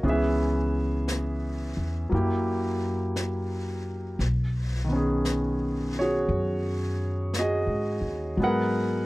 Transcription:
0.03 C#2 E3 B3 C#4 G#4, brush sweep
0.09 G#4 B4 E5
1.08 brush sweep, snare, hi-hat pedal
1.77 E2
2.09 F#2 F#3 A#3 E4, brush sweep
2.15 G4
3.16 brush sweep, snare, hi-hat pedal
4.19 B1, brush sweep, snare
4.84 D#3
4.89 B3 C#4
4.96 G#4
5.25 brush sweep, snare, hi-hat pedal
5.99 F#4 G#4 C#5
6.29 F#2, brush sweep
7.34 brush sweep, snare, hi-hat pedal
7.39 F#4 G#4 D#5
7.67 G#2
8.01 D#2
8.37 G#2 F#3 G#3 B3, brush sweep
8.41 G#4 A#4 B4 F#5

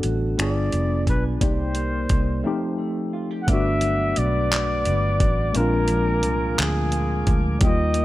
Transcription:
Already playing: D3 G3 B3 D4 F#4 A4 B4
0.03 A1 F#4, closed hi-hat
0.38 G1 G3 B3 D4 F4 D5, finger snap, closed hi-hat
0.42 G#4
0.72 F1 B3, closed hi-hat
1.07 B1 G#4 B4, kick, closed hi-hat
1.41 C2 C3 A#3 D#4 G4 C5 D5, kick, closed hi-hat
1.75 A#3, closed hi-hat
2.09 C2 D#4, kick, closed hi-hat
2.44 F3 A3 C4 D#4 G4
2.78 A3
3.13 F4
3.31 G4
3.42 F#5
3.47 G1 G2 A3 B3 D4 B4 D5 E5 F#5 D6, kick, closed hi-hat
3.51 D4 F#4
3.81 F#3, closed hi-hat
4.16 B1 B3 D5, closed hi-hat
4.51 F#3, clap, closed hi-hat
4.85 G1 B3, closed hi-hat
5.20 A1 F#3, kick, closed hi-hat
5.53 A#1 A#2 G#3 C4 D4 A#4 F5 G#5, closed hi-hat
5.57 D4 F4
5.88 F3, closed hi-hat
6.23 C2 G#3, closed hi-hat
6.59 D2 F3 G#4, clap, closed hi-hat
6.92 G#3, closed hi-hat
7.27 D2 F3, kick, closed hi-hat
7.59 D#2 D#3 G3 A#3 G4 A#4 D#5 G5, kick, closed hi-hat
7.66 F4
7.94 A#3, closed hi-hat

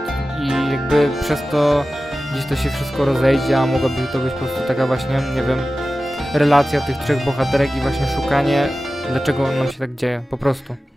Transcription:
Already playing: F4
0.08 C2 C3 C4 F5
0.29 F4
0.48 F3 A3 C4 F4 C5 A5
0.70 F4
0.90 F3 A3 C4 F4 A4 C5 A5
1.11 F4 D5
1.30 D#2 D#3 A#3 D#5
1.48 D#4 C5
1.54 D5
1.71 D#2 D#3 G4 D#5
1.93 A#3
2.12 D2 D4 D#4 F5
2.33 G4
2.52 C2 C3 C4 E5
2.74 E4 D5
2.93 E3 G3 C4 E4 G4 C5
3.15 A#4
3.33 E3 G3 C4 E4 D5
3.55 G4 E5
3.75 F2 C4 F5
3.96 F4 D5
4.14 F3 A3 C4 F4 C5
4.36 C4 C5
4.55 F3 A3 C4 F4
4.77 C4 F4 A4
4.96 C2 C3 C4 C5
5.18 F4 D5
5.37 F3 A3 C4 F4 C5
5.58 C4 F4
5.77 F3 A3 C4 F4 C5
5.99 C4 F5
6.18 D#2 D#3 A#3 G5
6.41 F5
6.59 D#3 D#4 G5
6.81 A#3
7.00 A#2 D#4 D#5
7.20 G4 F5
7.40 C2 C3 C4 G5
7.62 E4 E5
7.82 E3 G3 C4 E4 G4 G5
8.03 C4
8.22 E3 G3 C4 E4 C5
8.44 C4 E4 G4 E5
8.63 F2 C4 F5
8.85 F4 D5
9.03 F3 A3 C4 F4 C5
9.25 C4 F4
9.44 F3 A3 C4 F4 C5
9.66 C4 D5

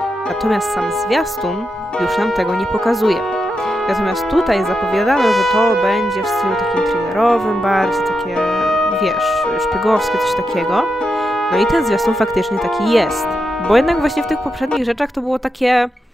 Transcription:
0.00 G4 D#5 G5 A#5
0.25 G#4 B4 D#5 G#5
0.80 G#4 B4 D#5 G#5
1.10 B4 D#5 G#5
1.37 G#4 B4 D#5 G#5
1.93 F#4 A#4 D#5 F#5
2.43 B4
2.48 F#4 A#4 D#5 F#5
2.78 G#4 A#4 D#5 F#5
3.04 F#4 A#4 D#5 F#5
3.32 A#4 D#5 F#5
3.50 A#4
3.57 E4 G#4 B4 E5
4.11 E4 G#4 B4 E5
4.39 G#4 B4 E5
4.53 F#4
4.64 E4 G#4 B4 E5
4.91 G#4 B4 E5
5.16 F4 G#4 B4 F5
5.69 F4 G#4 B4 F5
6.23 F4 G#4 B4 F5
6.49 G#4 A#4 B4 F5
6.76 D4 A#4 D5 F5
7.29 D4 F#4 A#4 D5 F5
7.69 G#4
7.82 D4 A#4 D5 F5
8.36 D#4 A#4 D#5 F#5
8.90 D#4 A#4 D#5 F#5
9.18 A#4 D#5 F#5
9.44 D#4 A#4 D#5 F#5
9.71 A#4 D#5 F#5
9.96 D#4 G#4 B4 D#5
10.48 D#4 G#4 B4 D#5
11.01 D#4 G#4 B4 D#5
11.52 G#4 A#4 D5 F5
11.82 A#4
12.03 G#4 A#4 D5 F5
12.08 A#4
12.57 F4 G#4 A#4 D5 F5
12.86 D#4
13.09 F#4 A#4 D#5 F#5
13.64 F#4 A#4 D#5 F#5
13.93 A#4 D#5 F#5
14.17 F#4 A#4 D#5 F#5
14.71 F#4 A#4 D#5 F#5

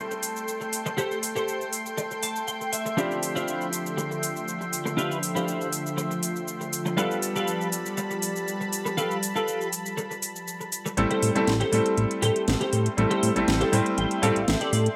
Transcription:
Already playing: G3 A3 C4 E4 A4 G5 C6
0.11 muted clean electric guitar stroke, shaker
0.23 open hi-hat, shaker
0.36 shaker
0.48 shaker
0.61 muted clean electric guitar stroke, shaker
0.73 open hi-hat, shaker
0.86 muted clean electric guitar stroke, shaker
0.98 G4 A4 C5, shaker
1.11 shaker
1.23 open hi-hat, shaker
1.36 G4 A4 C5, shaker
1.48 shaker
1.61 shaker
1.73 open hi-hat, shaker
1.86 shaker
1.98 muted clean electric guitar stroke, shaker
2.11 muted clean electric guitar stroke, shaker
2.23 A5, open hi-hat, shaker
2.36 shaker
2.48 G5, shaker
2.61 muted clean electric guitar stroke, shaker
2.73 E5, open hi-hat, shaker
2.86 muted clean electric guitar stroke, shaker
2.97 D3 F3 C4 D4 E4 F4 G4 C5 E5, shaker
3.11 shaker
3.23 open hi-hat, shaker
3.35 D4 E4 F4 G4 C5, shaker
3.48 shaker
3.61 shaker
3.73 open hi-hat, shaker
3.86 shaker
3.97 muted clean electric guitar stroke, shaker
4.11 muted clean electric guitar stroke, shaker
4.23 open hi-hat, shaker
4.36 shaker
4.48 shaker
4.61 muted clean electric guitar stroke, shaker
4.73 open hi-hat, shaker
4.86 muted clean electric guitar stroke, shaker
4.97 D4 E4 F4 G4 B4, shaker
5.12 shaker
5.23 open hi-hat, shaker
5.35 D4 E4 F4 G4 C5, shaker
5.48 shaker
5.61 shaker
5.73 open hi-hat, shaker
5.86 shaker
5.97 muted clean electric guitar stroke, shaker
6.11 muted clean electric guitar stroke, shaker
6.23 open hi-hat, shaker
6.36 shaker
6.48 shaker
6.61 muted clean electric guitar stroke, shaker
6.73 open hi-hat, shaker
6.86 muted clean electric guitar stroke, shaker
6.96 G3 B3 D4 F4 G4 A4 B4 A5 B5, shaker
7.11 shaker
7.22 open hi-hat, shaker
7.36 F4 G4 A4 B4, shaker
7.48 shaker
7.61 shaker
7.72 open hi-hat, shaker
7.86 shaker
7.97 muted clean electric guitar stroke, shaker
8.11 muted clean electric guitar stroke, shaker
8.22 open hi-hat, shaker
8.36 shaker
8.48 shaker
8.60 muted clean electric guitar stroke, shaker
8.73 open hi-hat, shaker
8.86 muted clean electric guitar stroke, shaker
8.97 F4 G4 A4 B4, shaker
9.11 shaker
9.23 open hi-hat, shaker
9.35 F4 G4 A4 B4, shaker
9.48 shaker
9.61 shaker
9.73 open hi-hat, shaker
9.86 shaker
9.97 muted clean electric guitar stroke, shaker
10.11 muted clean electric guitar stroke, shaker
10.22 open hi-hat, shaker
10.36 shaker
10.48 shaker
10.61 muted clean electric guitar stroke, shaker
10.72 open hi-hat, shaker
10.86 muted clean electric guitar stroke, shaker
10.97 A1 G3 A3 C4 E4 A4 E5 G5 C6, closed hi-hat
11.11 G4 A4 C5, closed hi-hat
11.22 A2, open hi-hat
11.35 G3 A3 C4 E4 A4, closed hi-hat
11.47 A1, muted clean electric guitar stroke, snare, closed hi-hat
11.60 G4 A4 C5, closed hi-hat
11.72 A2 G3 A3 C4 E4 A4, open hi-hat
11.86 closed hi-hat
11.98 A1, closed hi-hat
12.11 closed hi-hat
12.22 A2 G4 A4 C5, open hi-hat
12.36 closed hi-hat
12.48 A1, snare, closed hi-hat
12.61 G4 A4 C5, closed hi-hat
12.73 A2, open hi-hat
12.86 closed hi-hat
12.97 A1 G3 A3 C4 E4 A4, closed hi-hat
13.11 G4 A4 C5, closed hi-hat
13.23 A2, open hi-hat
13.36 A1 G3 A3 C4 E4 A4, closed hi-hat
13.48 A1, muted clean electric guitar stroke, snare, closed hi-hat
13.61 G4 A4 C5, closed hi-hat
13.72 A2 G3 A3 C4 E4 C5 A5, open hi-hat
13.86 closed hi-hat
13.98 A1 G5, closed hi-hat
14.11 closed hi-hat
14.22 A2 G3 A3 C4 E4 G4 A4 D5 F5, open hi-hat
14.36 A1, closed hi-hat
14.48 A1 E5, snare, closed hi-hat
14.61 G4 A4 D5, closed hi-hat
14.73 A2 D5, open hi-hat
14.86 closed hi-hat

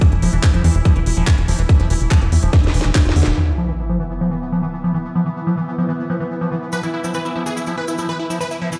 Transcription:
Already playing: E3 E4
0.01 E3, kick, closed hi-hat
0.12 E1, closed hi-hat
0.22 E1 F3, open hi-hat
0.33 E1 E3
0.43 kick, clap, closed hi-hat
0.54 E1 F3, closed hi-hat
0.64 E2 E3, open hi-hat
0.75 E1, closed hi-hat
0.85 F3, kick, closed hi-hat
0.96 E1 E3, closed hi-hat
1.06 E1, open hi-hat
1.17 E1 F3, closed hi-hat
1.27 E3, kick, clap, closed hi-hat
1.38 E1, closed hi-hat
1.48 E1 F3, open hi-hat
1.59 E1 E3, closed hi-hat
1.69 kick, closed hi-hat
1.80 E1 F3, closed hi-hat
1.90 E1 E3, open hi-hat
2.01 E1, closed hi-hat
2.11 F3, kick, clap, closed hi-hat
2.22 E1 E3, closed hi-hat
2.32 E2, open hi-hat
2.43 E1 F3, closed hi-hat
2.53 E3, kick, snare, closed hi-hat
2.64 E1, snare, closed hi-hat
2.74 E1 E3, open hi-hat
2.81 E1 E3, snare, closed hi-hat
2.95 kick, snare, clap, open hi-hat
3.06 F1 F4, snare, closed hi-hat
3.16 E2 D3, open hi-hat
3.23 E1, snare, closed hi-hat
3.37 E3 B3 E4, sub drop
3.58 F3
3.68 E3
3.89 F3
4.00 E3
4.15 B4
4.21 F3
4.31 E3
4.52 F3
4.63 E3
4.73 E5
4.84 F3
4.94 E3
5.15 F3
5.26 E3
5.47 F3
5.57 E3
5.78 F3
5.89 E3
6.10 F3
6.20 E3
6.41 F3
6.52 E3
6.72 F3 B4, cabasa
6.83 E3 E4, cabasa
6.94 E4
7.04 F3 E4, cabasa
7.14 E3 B4, cabasa
7.25 E4, cabasa
7.36 F3 E4
7.46 E3 G#4, cabasa
7.57 E4, cabasa
7.66 F3 E4, cabasa
7.78 E3 B4
7.88 E4, cabasa
7.98 F3 E4, cabasa
8.09 E3 B4, cabasa
8.20 E4
8.30 F3 E4, cabasa
8.40 E3 B4, cabasa
8.51 E4, cabasa
8.61 F3 E4
8.72 E3 E4, cabasa

